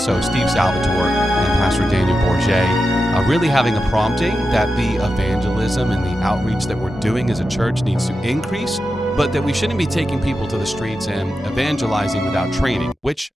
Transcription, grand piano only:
0.00 0.13 E2 medium
0.00 0.13 C4 medium
0.00 0.13 E4 medium
0.09 1.96 A#1 medium
0.42 0.93 C#4 medium
0.73 1.24 F#4 medium
1.04 1.56 C#4 medium
1.37 1.88 A#2 medium
1.69 2.20 E4 medium
2.01 3.92 A#1 medium
2.33 2.84 C#4 medium
2.65 3.16 F#4 medium
2.96 3.49 C#4 medium
3.29 3.82 A#2 medium
3.62 3.96 E4 soft
3.95 5.91 B1 medium
4.29 4.83 A3 medium
4.64 5.17 F#4 soft
4.97 5.50 A3 medium
5.30 5.83 F#2 soft
5.64 6.16 D4 medium
5.97 6.49 F#2 medium
6.29 6.81 A3 soft
6.62 7.14 F#4 medium
6.96 7.48 A3 medium
7.29 7.81 F#2 soft
7.62 7.94 D4 medium
7.95 9.83 F#2 medium
8.28 8.78 F#3 medium
8.60 9.10 F#4 soft
8.93 9.43 F#3 medium
9.25 9.75 C#3 soft
9.57 10.07 C#4 soft
9.89 10.39 C#3 medium
10.22 10.71 F#3 medium
10.53 11.03 F#4 medium
10.85 11.35 F#3 soft
11.16 11.66 C#3 soft
11.49 11.80 C#4 soft
11.82 12.92 B1 medium
12.13 12.62 F#3 soft
12.45 12.92 F#4 medium
12.76 12.92 F#3 medium

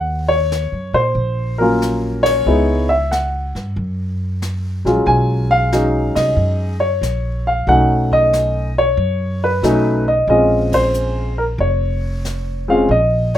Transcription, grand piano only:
0.00 0.31 F#5 medium
0.28 0.96 C#5 loud
0.94 1.56 C5 medium
1.58 2.42 F#3 medium
1.58 2.43 A#3 medium
1.58 2.43 C#4 medium
1.58 2.43 F4 medium
1.58 2.20 A#4 medium
2.23 2.91 C#5 loud
2.46 2.86 G#3 medium
2.46 2.86 B3 soft
2.46 2.87 D#4 soft
2.46 2.87 E4 medium
2.89 3.12 E5 medium
3.11 3.73 F#5 medium
4.85 5.68 F#3 medium
4.85 5.68 G#3 soft
4.85 5.68 C#4 soft
4.85 5.68 F4 medium
5.07 5.52 G#5 medium
5.51 6.18 F5 medium
5.72 6.72 F#3 medium
5.72 6.72 G#3 soft
5.72 6.73 C#4 soft
5.72 6.73 D#4 medium
6.15 6.83 D#5 medium
6.80 7.48 C#5 medium
7.47 7.69 F5 medium
7.67 8.68 F#3 soft
7.67 8.68 A3 soft
7.67 8.68 C#4 soft
7.67 8.69 D#4 medium
7.67 8.13 F#5 medium
8.13 8.73 D#5 loud
8.78 9.45 C#5 medium
9.44 10.04 B4 medium
9.63 10.02 F#3 medium
9.63 10.03 A3 medium
9.63 10.03 C#4 soft
9.63 10.03 D#4 medium
10.08 10.28 D#5 medium
10.29 11.29 G#3 medium
10.29 11.29 C4 soft
10.29 11.29 C#4 medium
10.29 11.30 F4 medium
10.29 10.74 D#5 medium
10.74 11.35 C5 medium
11.38 11.43 A#4 medium
11.60 12.65 C#5 medium
12.68 12.87 G#3 medium
12.68 12.88 C4 medium
12.68 12.88 C#4 medium
12.68 12.88 F4 medium
12.68 12.89 F5 medium
12.91 13.36 D#5 medium

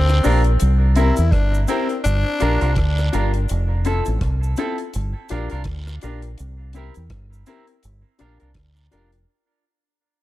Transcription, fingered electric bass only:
0.00 0.20 D2 medium
0.26 0.57 A#1 loud
0.62 1.11 C2 loud
1.19 1.31 E2 medium
1.33 1.64 G1 medium
2.05 2.23 G1 loud
2.42 2.60 A#1 medium
2.62 2.75 C2 medium
2.77 3.09 D2 medium
3.14 3.46 G1 loud
3.51 4.00 F1 loud
4.08 4.21 A1 medium
4.22 4.53 C2 loud
4.96 5.13 G1 loud
5.31 5.49 A#1 medium
5.52 5.66 C2 medium
5.66 5.98 D2 medium
6.04 6.35 A#1 medium
6.40 6.89 C2 loud
6.97 7.10 E2 medium
7.11 7.42 G1 medium
7.85 8.02 G1 loud
8.21 8.38 A#1 medium
8.42 8.55 C2 medium
8.56 8.88 D2 medium
8.93 9.24 F1 medium

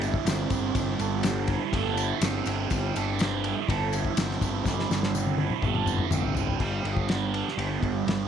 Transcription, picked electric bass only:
0.00 0.16 G1 loud
0.25 0.45 G1 loud
0.50 0.69 G1 medium
0.75 0.94 G1 medium
0.99 1.57 G1 medium
1.72 2.11 G1 medium
2.21 2.40 G1 medium
2.46 2.65 G1 medium
2.71 2.90 G1 loud
2.96 3.53 G1 medium
3.68 4.06 G1 loud
4.17 4.36 G1 medium
4.41 4.60 G1 medium
4.65 4.84 G1 medium
4.90 5.47 G1 medium
5.63 6.01 G1 loud
6.11 6.30 G1 loud
6.35 6.55 G1 medium
6.59 6.79 G1 medium
6.84 7.42 G1 medium
7.57 7.77 G1 medium
7.82 8.01 G1 medium
8.07 8.28 G1 medium

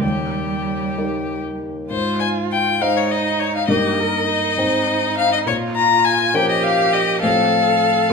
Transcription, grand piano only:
0.01 1.86 D#2 soft
0.01 1.86 D#3 soft
0.98 1.87 G3 soft
0.98 1.87 D#4 soft
0.98 1.87 A#4 soft
1.90 2.78 G#2 soft
2.81 3.66 G#3 soft
2.81 3.66 D#4 soft
2.81 3.66 C5 soft
3.68 4.55 G2 soft
3.68 4.54 A#3 soft
3.68 4.54 D#4 soft
3.68 4.55 A#4 soft
4.58 5.44 G#2 medium
4.58 5.43 G#3 soft
4.58 5.43 C4 soft
4.58 5.43 C5 soft
5.46 6.32 A#2 soft
6.34 7.18 F3 soft
6.34 7.18 C#4 soft
6.34 7.19 A#4 medium
7.23 8.08 A2 medium
7.23 8.06 F3 soft
7.23 8.07 C4 soft
7.23 8.07 C5 soft

